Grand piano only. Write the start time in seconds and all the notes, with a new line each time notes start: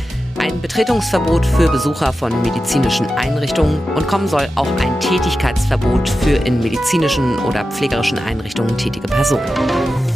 0.36 F#3 B3 E4 F#4
0.75 F#5
0.90 G#5
1.14 F#3 B3 E4 G#4 A#5
1.30 B5
1.52 A3 D#4 G#4 B4 C#6
1.68 D#6
2.31 F#3 B3 E4 G#4 B5
2.46 A5
2.70 F#3 B3 E4 G#4 F#5
2.85 G#5
3.10 F#5
3.25 E5
3.48 F#3 B3 E4 G#4 E5
3.87 C#4 F#4 G#4 A4
4.64 F#3 B3 E4 G#4
4.82 A5
5.03 C#4 F#4 G#4 A4 B5
5.20 G#5
5.81 F#3 B3 E4 G#4
6.21 E3 A3 D4 G4
6.99 E3 A3 D4 G4
7.38 D3 G3 C#4 F#5
7.91 D3 C#4 G4 F#5
8.55 G3 C#4 F#4 B4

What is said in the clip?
Ein Betretungsverbot für Besucher von medizinischen Einrichtungen und kommen soll auch ein Tätigkeitsverbot für in medizinischen oder pflegerischen Einrichtungen tätige Personen.